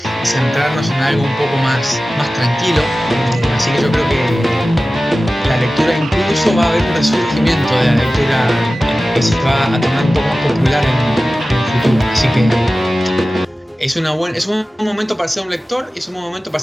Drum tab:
CC |--------|--------|x-------|--------|
RD |--------|--------|-xxxxxxx|xxxxxxxx|
SD |--------|--------|--o---o-|--o---o-|
FT |--------|--------|--------|--------|
BD |--------|--------|o---o--o|o---o--o|

CC |--------|--------|x-------|--------|
RD |xxxxxxxx|xxxxxx--|-xxxxxxx|xxxxxxxx|
SD |--o---o-|--o---o-|--o---o-|--o---o-|
FT |--------|-------o|--------|--------|
BD |o---o--o|o---o---|o---o--o|o---o--o|

CC |--------|--------|
RD |xxxxxxxx|xxxxxxx-|
SD |--o---o-|--o---oo|
FT |--------|--------|
BD |o---o--o|o--o----|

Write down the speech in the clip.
centrarnos en algo un poco más, más tranquilo. Eh, así que yo creo que la lectura incluso va a haber un resurgimiento de la lectura eh, y se va a tornar un poco más popular en, en el futuro. Así que es, una buena, es un momento para ser un lector y es un momento para